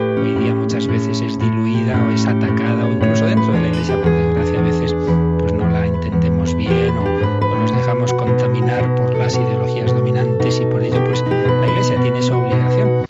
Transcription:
Already playing: A2 G4 B4
0.17 C#4
0.36 A2
0.71 C#4
0.89 A2
1.41 A2
1.75 G4
1.94 A2 C#4
2.28 G4
2.48 A2
2.83 C#5
3.01 A2 C#5
3.37 B4
3.52 E2 G#3 D4 C#5
3.73 B4
3.84 D4
3.89 G4
4.03 E2 G#4
4.37 D4
4.56 E2
4.89 D4
5.07 E2 B4
5.61 E2
5.94 B4
6.12 E2
6.47 B4
6.66 E2
6.70 G4
6.88 B4
7.00 D4
7.06 G4
7.20 G#2 B4
7.41 B4
7.53 A2
7.73 B2
8.09 F#4
8.27 B2 D#4
8.62 F#4
8.80 B2
9.14 A4
9.33 B2 F#4
9.86 B2
10.21 A4
10.40 B2 D#4
10.92 B2 G4
11.13 B4
11.26 D#4
11.31 G4
11.45 B2 B4
11.68 B4
11.96 B2
12.33 F#4
12.52 B2 D#4
12.85 F#4

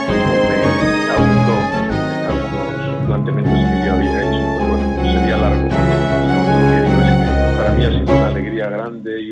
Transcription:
Already playing: C#4 A6
0.08 F#1 D#3 G#3 C4 D#4 C5 C6 G#6
0.26 F#1 D#3 G#3
0.44 F#1 F#3 C4
0.62 F#1 G#3 C#4 D#4 C#5 C#6
0.80 F#1 D#3 G#3 D#4 D#5 D#6
1.16 E1 E3 G#3 C#4 G#4 G#5
1.35 E1 C#3 E3
1.52 F#1 D#3 F#3 A3 C#4 A6
1.71 F#1 E3 A3 C#4 A4 A5
1.90 G#1 C3 D#3 F#3 C4 D#4 D#5 F#6
2.28 C#2 C#3 E3 C#4 C#5 E6
2.36 C#3
2.45 C#2 C#3
2.49 C#3 E3
2.60 C#3
2.67 C#2 C#3 G#3 F#6
2.76 C#3
2.84 C#2 C#3 E3 C#4 E6
2.92 C#3
3.00 C#3
3.05 C#2 C#3 E3 D#6
3.15 C#3
3.23 C#3 C#6
3.31 C#3
3.44 C#2 C#3 F#3 A3 C#4 F#4 A4 F#5 A5
3.64 F#3 C#4 F#4 A4
3.82 C#2 F#3 C#4 F#4 A4
4.02 F#3 G#3 C#4 F#4 A4 G#5
4.21 C#2 F#3 A3 C#4 F#4 A4 A5
4.41 F#3 C#4 F#4 A4
4.58 C#2 C3 F#3 G#3 C4 F#4 G#4 G#5
4.78 F#3 C4 F#4 G#4
4.96 C#2 F#3 C4 F#4 G#4 F#5 G#5
5.16 F#3 C4 F#4 G#4
5.33 C#2 F#3 C4 F#4 G#4
5.52 F#3 C4 F#4 G#4
5.70 C#2 C#3 E3 F#3 C#4 F#4 A4 E5 F#5
5.90 F#3 C#4 F#4 A4
6.09 C#2 F#3 C#4 F#4 A4
6.28 F#3 C#4 F#4 A4 F#5
6.47 C#2 F#3 G#3 C#4 F#4 A4 G#5
6.66 F#3 C#4 F#4 A4
6.85 C#2 C3 C#3 F#3 G#3 C4 D#4 F#4 F#5
7.01 C#3
7.06 C#3 G#3 C4 D#4 F#4
7.17 C#3
7.24 C#2 C#3 D#3 G#3 C4 D#4 F#4 D#5 F#5
7.34 C#3
7.42 C#3 G#3 C4 D#4 F#4
7.51 C#3
7.60 C#3
7.66 C#2 C#3 G#3 C4 D#4 F#4
7.76 C#3
7.85 C#3 G#3 C4 D#4 F#4
7.94 C#3
8.07 C#2 C#3 E3 G#3 C#4 E4 C#5 E5

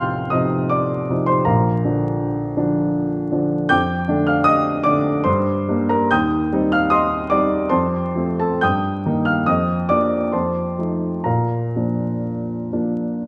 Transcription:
Already playing: A1 C3 F3 D#4 F5 G5 A5 C6 F6 G6 A6
0.30 C3 F3 D#4 D#5 D#6
0.69 D5 D6
1.09 C3 F3 D#4
1.26 C5 C6
1.45 A#1 A#4 F5 A#5
1.84 D3 F3 D4
2.57 D3 F3 D4
3.32 D3 F3 D4
3.69 F2 G5 D6 G6
4.08 D3 A3 D4
4.27 F5 F6
4.44 D#5 D#6
4.84 D3 A3 D4 D5 D6
5.24 G2 C5 C6
5.68 G3 A#3 D4
5.89 A#4 A#5
6.11 D#2 G5 D#6 G6
6.53 G3 C4 D#4
6.72 F5 F6
6.90 D#5 C6 D#6
7.30 G3 C4 D#4 D5 D6
7.69 F2 C5 A5 C6
8.15 F3 A3 C4
8.40 A4 A5
8.61 G2 G5 D#6 G6
9.06 D#3 A#3 D#4
9.25 F5 F6
9.46 F2 D#5 D#6
9.89 F3 A#3 D4 D5 D6
10.32 F2 C5 A5 C6
10.78 F3 A3 D#4
11.24 A#2 A#4 F5 A#5
11.76 F3 A#3 D4
12.72 F3 A#3 D4

